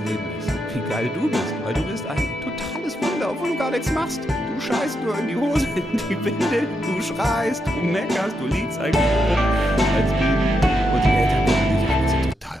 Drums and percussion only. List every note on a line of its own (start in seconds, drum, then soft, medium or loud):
0.06 closed hi-hat soft
0.48 kick medium
0.48 closed hi-hat medium
0.91 closed hi-hat soft
1.33 snare loud
1.33 closed hi-hat medium
1.75 kick medium
1.75 closed hi-hat soft
2.18 kick medium
2.18 closed hi-hat medium
2.60 closed hi-hat soft
3.02 snare medium
3.02 closed hi-hat medium
3.45 closed hi-hat soft
3.86 kick medium
3.86 closed hi-hat medium
4.29 kick medium
4.29 closed hi-hat soft
4.72 snare loud
4.72 closed hi-hat medium
5.14 closed hi-hat soft
5.55 kick medium
5.55 closed hi-hat medium
5.99 closed hi-hat soft
6.40 snare medium
6.40 closed hi-hat medium
6.83 closed hi-hat soft
7.24 kick medium
7.24 closed hi-hat medium
7.67 kick medium
7.67 closed hi-hat soft
8.09 snare loud
8.09 closed hi-hat medium
8.51 kick medium
8.51 closed hi-hat soft
8.93 kick loud
8.93 crash loud
9.77 snare loud
9.77 ride medium
9.77 tambourine medium
10.62 kick loud
10.62 ride medium
11.05 kick medium
11.47 snare loud
11.47 ride medium
11.47 tambourine medium